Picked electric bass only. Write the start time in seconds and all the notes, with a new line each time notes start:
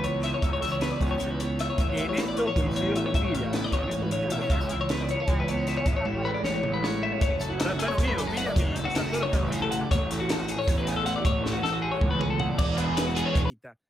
Already playing: C#2
0.43 C#2
1.00 C#2
1.20 C#2
1.78 A1
2.56 A1
3.15 A1
3.72 A1
3.91 A1
4.50 C#2
5.27 C#2
5.86 A1
6.44 A1
6.64 A1
7.21 F#1
7.98 F#1
8.56 F#1
8.95 F#1
9.33 A1
9.91 A1
10.68 A1
11.25 A1
11.63 A1
12.01 C#2
12.59 E1
13.35 E1